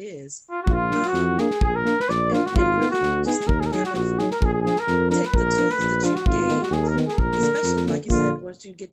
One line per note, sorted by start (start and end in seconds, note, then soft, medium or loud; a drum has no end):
0.50 0.60 F4 medium
0.63 0.92 A#1 medium
0.63 0.75 F#4 medium
0.67 1.06 F4 medium
0.67 kick medium
0.74 1.09 F4 medium
0.91 1.02 A#3 soft
0.91 1.01 D4 medium
0.91 snare soft
1.02 1.41 F#4 medium
1.02 snare soft
1.07 1.41 F#4 medium
1.13 1.39 F2 medium
1.13 snare soft
1.38 1.48 A#3 medium
1.38 1.48 D4 medium
1.38 1.62 G#4 medium
1.38 1.61 G#4 medium
1.38 snare soft
1.51 snare soft
1.61 1.87 A#1 medium
1.61 1.76 G#4 medium
1.61 1.77 G#4 medium
1.61 kick medium
1.75 2.00 A#4 medium
1.75 2.02 A#4 medium
1.85 1.94 A#3 medium
1.85 1.95 D4 medium
1.85 snare soft
1.99 2.13 B4 medium
1.99 2.11 B4 medium
1.99 snare soft
2.09 2.34 A#1 medium
2.09 2.35 D5 medium
2.09 snare soft
2.30 2.39 A#3 medium
2.30 2.41 D4 medium
2.30 2.47 F4 medium
2.30 snare soft
2.45 2.54 F#4 medium
2.45 2.55 F#4 medium
2.45 snare soft
2.53 2.79 G#1 medium
2.53 2.88 F4 medium
2.53 2.89 F4 medium
2.53 kick medium
2.78 2.89 B3 medium
2.78 2.88 D#4 medium
2.78 snare soft
2.91 3.22 F#4 medium
2.91 3.23 F#4 medium
2.91 snare soft
3.01 3.27 D2 medium
3.01 snare soft
3.25 3.34 B3 medium
3.25 3.36 D#4 medium
3.25 3.51 G#4 medium
3.25 3.48 G#4 medium
3.25 snare soft
3.40 snare soft
3.46 3.72 D#2 medium
3.46 3.61 A#4 medium
3.46 3.62 A#4 medium
3.46 kick medium
3.60 3.68 G#4 medium
3.60 3.65 G#4 medium
3.60 3.72 A#4 soft
3.60 snare soft
3.66 3.83 G#4 medium
3.66 3.74 A#4 medium
3.72 3.82 F#3 soft
3.72 3.82 D#4 medium
3.72 3.85 G#4 medium
3.72 snare soft
3.84 3.93 F#4 soft
3.84 3.94 F#4 medium
3.84 snare soft
3.94 4.20 A#1 medium
3.94 4.20 F#4 medium
3.94 snare soft
4.18 4.28 F#3 soft
4.18 4.28 D#4 medium
4.18 4.30 G#4 medium
4.18 4.31 G#4 medium
4.18 snare soft
4.31 4.43 A#4 medium
4.31 4.47 A#4 medium
4.31 snare soft
4.41 4.67 A#1 medium
4.41 4.51 G#4 medium
4.41 kick medium
4.45 4.53 G#4 medium
4.51 4.59 G#4 medium
4.51 4.60 G#4 medium
4.61 4.74 F3 soft
4.61 4.73 D4 medium
4.61 4.79 G#4 medium
4.61 4.81 G#4 medium
4.66 snare soft
4.76 5.10 A#4 medium
4.76 snare soft
4.87 5.13 F2 medium
4.87 snare soft
5.10 5.22 F3 medium
5.10 5.20 D4 medium
5.10 5.25 A#4 medium
5.10 5.27 A#4 medium
5.10 snare soft
5.23 5.36 B4 medium
5.23 5.37 B4 medium
5.23 snare soft
5.34 5.60 A#1 medium
5.34 5.71 A#4 medium
5.34 5.72 A#4 loud
5.34 kick medium
5.57 5.68 F3 soft
5.57 5.67 D4 medium
5.57 snare soft
5.69 6.05 B4 medium
5.69 6.06 B4 medium
5.69 snare soft
5.79 6.05 A#1 medium
5.79 snare soft
6.02 6.12 F3 medium
6.02 6.13 D4 medium
6.02 6.16 F4 soft
6.02 6.17 F4 medium
6.02 snare soft
6.14 6.27 F#4 medium
6.14 6.28 F#4 medium
6.14 snare soft
6.25 6.51 G#1 medium
6.25 6.60 F4 medium
6.25 6.62 F4 medium
6.25 kick medium
6.48 6.58 D#3 medium
6.48 6.58 B3 medium
6.48 snare soft
6.60 6.73 F#4 soft
6.60 6.74 F#4 medium
6.60 snare soft
6.70 6.96 D#2 loud
6.70 6.85 G#4 medium
6.70 6.90 G#4 medium
6.70 snare soft
6.83 6.95 A#4 medium
6.88 6.97 A#4 medium
6.94 7.05 D#3 medium
6.94 7.04 B3 medium
6.94 snare soft
7.06 7.15 G#4 medium
7.06 7.20 G#4 medium
7.06 snare soft
7.14 7.43 A#1 medium
7.14 7.85 A#4 medium
7.18 7.88 A#4 medium
7.18 kick medium
7.32 snare soft
7.39 7.50 D3 soft
7.39 7.49 A#3 medium
7.39 snare soft
7.54 snare soft
7.62 7.88 F2 medium
7.62 snare soft
7.76 snare soft
7.85 7.97 D3 soft
7.85 7.94 A#3 medium
7.85 snare soft
8.07 8.31 A#1 medium
8.07 8.30 A#3 medium
8.07 8.31 F4 medium
8.07 8.32 F4 medium
8.07 kick medium
8.12 8.32 D3 medium